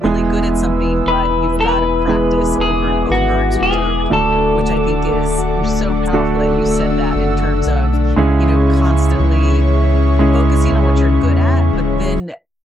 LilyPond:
<<
  \new Staff \with { instrumentName = "Analog synth pad" } { \time 4/4 \key e \mixolydian \tempo 4 = 59 << { e'''2 d'''2~ | d'''2 e'''2 | cis'''1 | } \\ { <b' e'' gis''>1 | <a' d'' fis''>1 | <gis' cis'' e''>1 | } >> }
  \new Staff \with { instrumentName = "Clean electric guitar" } { \time 4/4 \key e \mixolydian r4 b'8 b'4 gis'8 fis'8 gis'8 | a'2 r2 | r1 | }
  \new Staff \with { instrumentName = "Grand piano" } { \time 4/4 \key e \mixolydian <gis b e' gis'>2 <gis b e' gis'>2 | <a d' fis' a'>2 <a d' fis' a'>2 | <gis cis' e' gis'>2 <gis cis' e' gis'>2 | }
  \new Staff \with { instrumentName = "Grand piano" } { \clef bass \time 4/4 \key e \mixolydian e4. r2 r8 | d4. r2 r8 | cis4. r2 r8 | }
  \new Staff \with { instrumentName = "Steel-string acoustic guitar" } { \time 4/4 \key e \mixolydian e,16 b16 gis16 b16 e16 e'16 gis16 b16 e,16 b16 gis16 b16 e16 e'16 gis16 b16 | d16 d'16 a16 d'16 a16 fis'16 a16 d'16 d16 d'16 a16 d'16 a16 fis'16 a16 d'16 | cis16 cis'16 gis16 cis'16 e16 e'16 gis16 cis'16 cis16 cis'16 gis16 cis'16 e16 e'16 gis16 cis'16 | }
  \new Staff \with { instrumentName = "Sub bass" } { \clef bass \time 4/4 \key e \mixolydian e,,4 e,,4. e,,8 gis,,8 e,,8 | d,,4 d,,4. d,,8 fis,,8 b,,8 | cis,4 cis,4. cis,8 e,8 d,,8 | }
>>